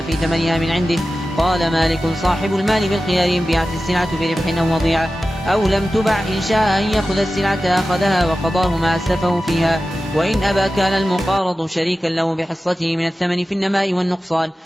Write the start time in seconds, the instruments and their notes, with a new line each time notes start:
Already playing: clean electric guitar E3 G4, distorted electric guitar G3 E4 G4, string section G3 B5, felt piano B4
0.11 fingered electric bass G1, distorted electric guitar G2 D3 G3 B3 D4 G4, string section D5, felt piano G5, kick, crash
0.54 fingered electric bass G1, clean electric guitar B3, open hi-hat
0.75 distorted electric guitar G3 B3 D4 G4
0.96 fingered electric bass D2, distorted electric guitar G2 D3 G3 B3 D4 G4, lead electric guitar B5, snare, open hi-hat
1.07 lead electric guitar B5
1.15 lead electric guitar B5
1.24 lead electric guitar B5
1.31 lead electric guitar B5
1.39 fingered electric bass G1, distorted electric guitar G3 B3 D4 G4, lead electric guitar B5, kick, open hi-hat
1.48 lead electric guitar B5
1.55 lead electric guitar B5
1.60 lead electric guitar B5, muted distorted electric guitar stroke
1.72 lead electric guitar B5
1.82 fingered electric bass G1, felt piano E5, lead electric guitar F#5, kick, open hi-hat
1.91 lead electric guitar F#5
1.98 lead electric guitar F#5
2.02 distorted electric guitar G3 B3 D4 G4
2.06 lead electric guitar F#5
2.14 lead electric guitar F#5
2.21 fingered electric bass G2, distorted electric guitar G3 B3, felt piano D5, lead electric guitar F#5, kick, open hi-hat
2.26 distorted electric guitar D4 G4, lead electric guitar F#5
2.37 lead electric guitar F#5
2.45 lead electric guitar F#5, muted distorted electric guitar stroke
2.53 lead electric guitar F#5
2.60 lead electric guitar F#5
2.66 fingered electric bass G1, distorted electric guitar G2 D3 G3 B3 D4 G4, lead electric guitar F#5, snare, open hi-hat
2.76 lead electric guitar F#5
2.83 lead electric guitar F#5
2.87 distorted electric guitar G3 B3 D4 G4, lead electric guitar F#5
2.99 lead electric guitar F#5
3.09 fingered electric bass D2, distorted electric guitar G3 B3 D4 G4, lead electric guitar G5, open hi-hat
3.17 lead electric guitar G5
3.25 lead electric guitar G5
3.32 lead electric guitar G5
3.40 lead electric guitar G5
3.46 lead electric guitar G5
3.51 fingered electric bass E1, clean electric guitar E2, distorted electric guitar E3 G3 B3 E4, felt piano B4, string section E5, lead electric guitar B5, kick, open hi-hat
3.59 lead electric guitar B5
3.66 lead electric guitar B5
3.74 lead electric guitar B5
3.81 lead electric guitar B5
3.90 lead electric guitar B5
3.95 clean electric guitar B2, lead electric guitar B5, open hi-hat
4.04 lead electric guitar B5
4.10 lead electric guitar B5
4.15 distorted electric guitar G3 B3 E4, lead electric guitar B5
4.25 lead electric guitar B5
4.33 distorted electric guitar E3, lead electric guitar B5, snare, open hi-hat
4.38 fingered electric bass E1, distorted electric guitar G3 B3 E4, felt piano B4, lead electric guitar A5
4.45 lead electric guitar A5
4.52 lead electric guitar A5
4.60 lead electric guitar A5
4.68 lead electric guitar A5
4.75 distorted electric guitar E3, lead electric guitar A5
4.80 fingered electric bass E1, distorted electric guitar G3 B3 E4, clean electric guitar D4, felt piano D5, lead electric guitar A5, kick, open hi-hat
4.90 lead electric guitar A5
4.98 lead electric guitar A5, muted distorted electric guitar stroke
5.06 lead electric guitar A5
5.13 lead electric guitar A5
5.22 fingered electric bass E1, clean electric guitar E4, felt piano E5, lead electric guitar G5, kick, open hi-hat
5.31 lead electric guitar G5
5.38 lead electric guitar G5
5.43 distorted electric guitar G3 B3 E4, lead electric guitar G5
5.54 lead electric guitar G5
5.62 fingered electric bass E1, distorted electric guitar E3 G3, clean electric guitar D4, lead electric guitar G5, kick, open hi-hat
5.67 distorted electric guitar B3 E4, lead electric guitar G5
5.78 lead electric guitar G5
5.86 lead electric guitar G5, muted distorted electric guitar stroke
5.94 lead electric guitar G5
6.02 lead electric guitar G5
6.06 fingered electric bass E1, distorted electric guitar E3 G3 B3 E4, felt piano B4, lead electric guitar F#5 G5, snare, open hi-hat
6.15 lead electric guitar F#5 G5
6.23 lead electric guitar F#5 G5
6.28 distorted electric guitar G3 B3 E4, lead electric guitar F#5
6.32 lead electric guitar G5
6.38 lead electric guitar F#5 G5
6.44 lead electric guitar F#5
6.50 fingered electric bass F#1, distorted electric guitar E3 G3 B3 E4, lead electric guitar G5, open hi-hat
6.57 lead electric guitar G5
6.64 lead electric guitar G5
6.72 lead electric guitar G5
6.80 lead electric guitar G5
6.87 lead electric guitar G5
6.92 fingered electric bass G1, distorted electric guitar G2 D3 G3 B3 D4, felt piano G4, lead electric guitar F#5, kick, crash
7.00 lead electric guitar F#5
7.06 lead electric guitar F#5
7.15 lead electric guitar F#5
7.22 lead electric guitar F#5
7.30 lead electric guitar F#5
7.35 fingered electric bass G1, clean electric guitar B3, lead electric guitar F#5, open hi-hat
7.44 lead electric guitar F#5
7.51 lead electric guitar F#5
7.56 distorted electric guitar G3 B3 D4, lead electric guitar F#5
7.66 lead electric guitar F#5
7.74 distorted electric guitar G2 D3, lead electric guitar F#5 G5, snare, open hi-hat
7.79 fingered electric bass D2, distorted electric guitar G3 B3 D4
7.86 lead electric guitar G5
7.93 lead electric guitar G5
8.00 lead electric guitar G5
8.07 lead electric guitar G5
8.14 lead electric guitar G5
8.20 fingered electric bass G1, distorted electric guitar D3 G3 B3 D4, lead electric guitar A5, kick, open hi-hat
8.29 lead electric guitar A5
8.37 lead electric guitar A5
8.43 lead electric guitar A5, muted distorted electric guitar stroke
8.53 lead electric guitar A5
8.63 fingered electric bass G1, clean electric guitar F#4, felt piano E5, lead electric guitar B5, kick, open hi-hat
8.71 lead electric guitar B5
8.78 lead electric guitar B5
8.84 distorted electric guitar G3 B3 D4, lead electric guitar B5
8.93 lead electric guitar B5
9.01 distorted electric guitar D3, lead electric guitar B5
9.06 fingered electric bass G2, distorted electric guitar G3 B3 D4, felt piano D5, lead electric guitar B5, kick, open hi-hat
9.15 lead electric guitar B5
9.23 lead electric guitar B5
9.27 lead electric guitar B5, muted distorted electric guitar stroke
9.38 lead electric guitar B5
9.44 distorted electric guitar G2 D3, lead electric guitar B5, snare, open hi-hat
9.49 fingered electric bass G1, distorted electric guitar G3 B3 D4, lead electric guitar A5
9.56 lead electric guitar A5
9.64 lead electric guitar A5
9.69 distorted electric guitar G3 B3 D4
9.73 lead electric guitar A5
9.80 lead electric guitar A5
9.88 distorted electric guitar D3 G3, lead electric guitar A5, open hi-hat
9.93 fingered electric bass B1, distorted electric guitar B3 D4, lead electric guitar A5
10.06 lead electric guitar A5
10.14 lead electric guitar A5
10.21 lead electric guitar A5
10.29 felt piano B4, lead electric guitar A5, open hi-hat
10.34 fingered electric bass C2, distorted electric guitar C3 G3 C4 E4, string section C4 E5, lead electric guitar B5, kick
10.43 lead electric guitar B5
10.51 lead electric guitar B5
10.58 lead electric guitar B5
10.67 lead electric guitar B5
10.74 clean electric guitar G3, lead electric guitar B5, open hi-hat
10.84 lead electric guitar B5
10.90 lead electric guitar B5
10.98 distorted electric guitar G3 C4 E4, lead electric guitar B5
11.07 lead electric guitar B5
11.15 distorted electric guitar C3, felt piano B4, lead electric guitar B5, snare, open hi-hat
11.20 fingered electric bass C2, distorted electric guitar G3 C4 E4, lead electric guitar A5
11.27 lead electric guitar A5
11.35 lead electric guitar A5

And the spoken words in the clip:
في ثمنها من عنده. قال مالك صاحب المال بالخيار إن بيعت السلعة بربح أو وضيعة أو لم تبع إن شاء أن يأخذ السلعة أخذها وقضاه ما أسلفه فيها. وإن أبى كان المقارض شريكا له بحصته من الثمن في النماء والنقصان